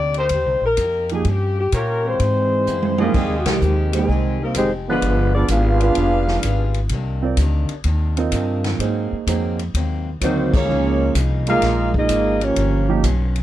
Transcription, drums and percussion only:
0.14 ride soft
0.29 kick soft
0.29 ride medium
0.77 kick soft
0.77 hi-hat pedal medium
0.77 ride medium
1.09 ride soft
1.25 kick soft
1.25 ride medium
1.72 kick soft
1.72 hi-hat pedal soft
1.72 ride medium
2.20 kick soft
2.20 ride medium
2.67 hi-hat pedal medium
2.82 high tom medium
2.98 high tom medium
3.14 kick medium
3.14 crash medium
3.46 snare medium
3.46 ride medium
3.61 hi-hat pedal medium
3.93 ride medium
4.09 kick soft
4.54 kick soft
4.54 hi-hat pedal medium
4.54 ride medium
5.02 kick soft
5.02 ride medium
5.48 kick soft
5.48 hi-hat pedal soft
5.48 ride medium
5.80 ride soft
5.95 kick soft
5.95 ride medium
6.28 snare soft
6.43 kick soft
6.43 hi-hat pedal medium
6.43 ride medium
6.74 ride soft
6.89 kick soft
6.89 ride medium
7.37 kick soft
7.37 hi-hat pedal soft
7.37 ride medium
7.69 ride soft
7.84 kick soft
7.84 ride medium
8.17 ride soft
8.32 kick soft
8.32 hi-hat pedal medium
8.32 ride medium
8.64 snare soft
8.64 ride soft
8.80 kick soft
8.80 ride medium
9.27 kick soft
9.27 hi-hat pedal medium
9.27 ride medium
9.59 ride soft
9.74 kick soft
9.74 ride medium
10.21 kick soft
10.21 hi-hat pedal medium
10.21 ride medium
10.54 kick medium
10.54 crash medium
11.15 kick soft
11.15 hi-hat pedal medium
11.15 ride medium
11.47 ride soft
11.62 kick soft
11.62 snare soft
11.62 ride medium
11.94 kick medium
12.09 kick soft
12.09 hi-hat pedal medium
12.09 ride medium
12.41 ride soft
12.56 kick soft
12.56 ride medium
13.04 kick soft
13.04 hi-hat pedal medium
13.04 ride medium
13.36 ride soft

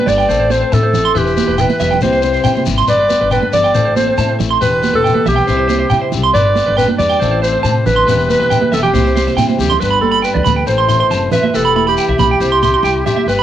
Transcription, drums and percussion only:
0.07 low conga medium
0.07 shekere medium
0.19 shekere soft
0.30 shekere medium
0.50 high conga medium
0.50 shekere medium
0.73 shekere medium
0.93 low conga medium
0.93 shekere medium
1.16 shekere medium
1.27 shekere soft
1.37 high conga medium
1.37 shekere medium
1.49 shekere soft
1.58 shekere medium
1.70 high conga medium
1.70 shekere soft
1.80 low conga medium
1.80 shekere medium
1.92 low conga medium
1.92 shekere soft
2.01 high conga medium
2.01 shekere medium
2.12 shekere soft
2.22 high conga medium
2.22 shekere medium
2.34 shekere soft
2.44 shekere medium
2.55 high conga medium
2.55 shekere soft
2.66 low conga medium
2.66 shekere medium
2.78 shekere soft
2.88 shekere medium
3.09 high conga medium
3.09 shekere medium
3.31 shekere medium
3.43 high conga medium
3.53 low conga medium
3.53 shekere medium
3.63 shekere soft
3.75 shekere medium
3.96 high conga medium
3.96 shekere medium
4.18 shekere medium
4.40 low conga medium
4.40 shekere medium
4.62 shekere medium
4.83 high conga medium
4.83 shekere medium
5.06 shekere medium
5.15 high conga medium
5.26 low conga medium
5.26 shekere medium
5.38 shekere soft
5.48 shekere medium
5.69 high conga medium
5.69 shekere medium
5.90 shekere medium
6.12 low conga medium
6.12 shekere medium
6.35 shekere medium
6.56 high conga medium
6.56 shekere medium
6.78 shekere medium
6.88 high conga medium
6.99 low conga medium
6.99 shekere medium
7.11 shekere soft
7.22 shekere medium
7.44 shekere medium
7.65 shekere loud
7.86 low conga medium
7.86 shekere medium
8.08 shekere loud
8.20 shekere soft
8.30 high conga medium
8.30 shekere medium
8.41 shekere soft
8.51 shekere loud
8.62 high conga medium
8.73 low conga medium
8.73 shekere medium
8.84 low conga medium
8.84 shekere soft
8.95 high conga medium
8.95 shekere medium
9.07 shekere soft
9.17 high conga medium
9.17 shekere medium
9.27 high conga medium
9.27 shekere soft
9.38 high conga medium
9.38 shekere loud
9.48 high conga medium
9.48 shekere soft
9.60 low conga medium
9.60 shekere medium
9.70 low conga medium
9.70 shekere soft
9.82 shekere medium
10.03 high conga medium
10.24 shekere medium
10.35 low conga medium
10.46 high conga medium
10.46 low conga medium
10.46 shekere medium
10.67 shekere medium
10.89 shekere loud
11.11 shekere medium
11.32 low conga medium
11.32 shekere loud
11.44 high conga medium
11.55 shekere medium
11.76 high conga medium
11.88 shekere soft
11.98 shekere medium
12.19 high conga medium
12.19 low conga medium
12.19 shekere medium
12.41 shekere medium
12.63 high conga medium
12.63 shekere medium
12.85 shekere medium
13.06 low conga medium
13.06 shekere medium
13.17 high conga medium
13.29 shekere medium

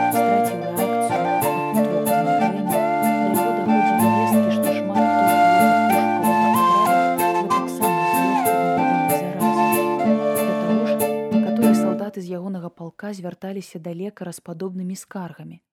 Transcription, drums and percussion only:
0.12 shaker medium
0.44 shaker medium
0.77 shaker medium
1.42 shaker medium
1.74 shaker medium
2.06 shaker loud
2.70 shaker medium
3.03 shaker medium
3.35 shaker medium
3.99 shaker medium
4.32 shaker medium
4.63 shaker loud
5.28 shaker medium
5.60 shaker medium
5.92 shaker medium
6.24 shaker medium
6.56 shaker medium
6.87 shaker medium
7.18 shaker loud
7.82 shaker loud
8.14 shaker medium
8.45 shaker loud
9.09 shaker loud
9.40 shaker medium
9.73 shaker loud
10.36 shaker medium
11.00 shaker medium
11.63 shaker medium

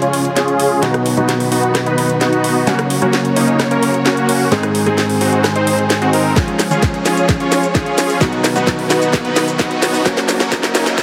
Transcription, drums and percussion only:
0.02 closed hi-hat soft
0.13 open hi-hat loud
0.25 closed hi-hat soft
0.36 snare soft
0.36 closed hi-hat medium
0.48 closed hi-hat soft
0.60 open hi-hat loud
0.83 snare medium
0.83 closed hi-hat medium
0.94 cross-stick medium
0.94 closed hi-hat soft
1.06 open hi-hat loud
1.17 closed hi-hat soft
1.29 snare medium
1.29 closed hi-hat medium
1.40 open hi-hat medium
1.52 open hi-hat loud
1.63 closed hi-hat soft
1.75 cross-stick medium
1.75 snare medium
1.75 closed hi-hat medium
1.86 closed hi-hat soft
1.98 open hi-hat loud
2.10 closed hi-hat soft
2.21 snare medium
2.21 closed hi-hat medium
2.33 closed hi-hat soft
2.44 open hi-hat loud
2.67 snare medium
2.67 closed hi-hat medium
2.79 cross-stick medium
2.79 closed hi-hat soft
2.90 open hi-hat loud
3.02 closed hi-hat soft
3.13 snare medium
3.13 closed hi-hat medium
3.25 closed hi-hat soft
3.36 open hi-hat loud
3.48 closed hi-hat soft
3.60 cross-stick medium
3.60 snare medium
3.60 closed hi-hat medium
3.71 closed hi-hat soft
3.83 open hi-hat loud
3.94 closed hi-hat soft
4.06 snare medium
4.06 closed hi-hat medium
4.17 closed hi-hat soft
4.29 open hi-hat loud
4.52 snare medium
4.52 closed hi-hat medium
4.63 cross-stick medium
4.63 closed hi-hat soft
4.75 open hi-hat loud
4.86 closed hi-hat soft
4.98 snare medium
4.98 closed hi-hat medium
5.10 open hi-hat medium
5.21 open hi-hat loud
5.33 closed hi-hat soft
5.44 cross-stick medium
5.44 snare medium
5.44 closed hi-hat medium
5.56 closed hi-hat soft
5.67 open hi-hat loud
5.79 closed hi-hat soft
5.90 snare medium
5.90 closed hi-hat medium
6.02 closed hi-hat soft
6.13 open hi-hat loud
6.36 kick loud
6.36 snare medium
6.36 closed hi-hat medium
6.36 shaker soft
6.48 closed hi-hat soft
6.59 snare medium
6.59 open hi-hat loud
6.59 shaker medium
6.71 closed hi-hat soft
6.71 shaker soft
6.82 kick loud
6.82 snare medium
6.82 closed hi-hat medium
6.82 shaker soft
6.94 closed hi-hat soft
7.06 snare medium
7.06 open hi-hat loud
7.06 shaker medium
7.17 closed hi-hat soft
7.17 shaker soft
7.29 kick loud
7.29 snare medium
7.29 closed hi-hat medium
7.29 shaker soft
7.40 closed hi-hat soft
7.52 snare medium
7.52 open hi-hat loud
7.52 shaker medium
7.63 closed hi-hat soft
7.63 shaker soft
7.75 kick loud
7.75 snare medium
7.75 closed hi-hat medium
7.75 shaker soft
7.86 closed hi-hat soft
7.98 snare medium
7.98 open hi-hat loud
7.98 shaker medium
8.10 shaker soft
8.21 kick loud
8.21 snare medium
8.21 closed hi-hat medium
8.21 shaker soft
8.33 closed hi-hat soft
8.44 snare medium
8.44 open hi-hat loud
8.44 shaker medium
8.56 closed hi-hat soft
8.56 shaker soft
8.67 kick loud
8.67 snare medium
8.67 closed hi-hat medium
8.67 shaker soft
8.79 open hi-hat medium
8.90 snare medium
8.90 open hi-hat loud
8.90 shaker medium
9.02 closed hi-hat soft
9.02 shaker soft
9.13 kick loud
9.13 snare medium
9.13 closed hi-hat medium
9.13 shaker soft
9.25 closed hi-hat soft
9.36 snare medium
9.36 open hi-hat loud
9.36 shaker medium
9.48 closed hi-hat soft
9.48 shaker soft
9.59 kick loud
9.59 snare medium
9.59 closed hi-hat medium
9.59 shaker soft
9.71 closed hi-hat soft
9.82 snare medium
9.82 open hi-hat loud
9.82 shaker medium
9.94 shaker soft
10.06 kick loud
10.06 snare medium
10.06 closed hi-hat loud
10.06 shaker soft
10.17 snare medium
10.17 closed hi-hat soft
10.29 snare medium
10.29 open hi-hat loud
10.29 shaker medium
10.40 snare medium
10.40 closed hi-hat soft
10.40 shaker soft
10.52 kick loud
10.52 snare loud
10.52 closed hi-hat medium
10.52 shaker soft
10.63 snare medium
10.63 closed hi-hat soft
10.75 snare loud
10.75 open hi-hat loud
10.75 shaker medium
10.86 snare medium
10.86 closed hi-hat soft
10.86 shaker soft
10.98 kick loud
10.98 snare medium
10.98 closed hi-hat loud
10.98 shaker soft

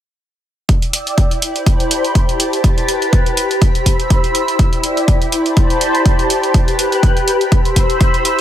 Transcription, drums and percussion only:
0.69 kick loud
0.69 closed hi-hat medium
0.82 closed hi-hat soft
0.93 closed hi-hat medium
1.07 closed hi-hat soft
1.18 kick loud
1.18 closed hi-hat medium
1.31 closed hi-hat soft
1.42 closed hi-hat medium
1.56 closed hi-hat soft
1.66 kick loud
1.66 closed hi-hat medium
1.80 closed hi-hat soft
1.91 closed hi-hat medium
2.05 closed hi-hat soft
2.15 kick loud
2.15 closed hi-hat medium
2.29 closed hi-hat soft
2.40 closed hi-hat medium
2.53 closed hi-hat soft
2.64 kick loud
2.64 closed hi-hat medium
2.78 closed hi-hat soft
2.88 closed hi-hat medium
3.02 closed hi-hat soft
3.13 kick loud
3.13 closed hi-hat medium
3.26 closed hi-hat soft
3.37 closed hi-hat medium
3.51 closed hi-hat soft
3.62 kick loud
3.62 closed hi-hat medium
3.75 closed hi-hat soft
3.86 kick medium
3.86 closed hi-hat medium
4.00 closed hi-hat soft
4.10 kick loud
4.10 closed hi-hat medium
4.24 closed hi-hat soft
4.35 closed hi-hat medium
4.48 closed hi-hat soft
4.59 kick loud
4.59 closed hi-hat medium
4.73 closed hi-hat soft
4.84 closed hi-hat medium
4.97 closed hi-hat soft
5.08 kick loud
5.08 closed hi-hat medium
5.22 closed hi-hat soft
5.32 closed hi-hat medium
5.46 closed hi-hat soft
5.57 kick loud
5.57 closed hi-hat medium
5.70 closed hi-hat soft
5.81 closed hi-hat medium
5.95 closed hi-hat soft
6.06 kick loud
6.06 closed hi-hat medium
6.19 closed hi-hat soft
6.30 closed hi-hat medium
6.43 closed hi-hat soft
6.54 kick loud
6.54 closed hi-hat medium
6.68 closed hi-hat soft
6.79 closed hi-hat medium
6.92 closed hi-hat soft
7.03 kick loud
7.03 closed hi-hat medium
7.17 closed hi-hat soft
7.28 closed hi-hat medium
7.41 closed hi-hat soft
7.52 kick loud
7.52 closed hi-hat medium
7.65 closed hi-hat soft
7.76 kick medium
7.76 closed hi-hat medium
7.90 closed hi-hat soft
8.01 kick loud
8.01 closed hi-hat medium
8.14 closed hi-hat soft
8.25 closed hi-hat medium

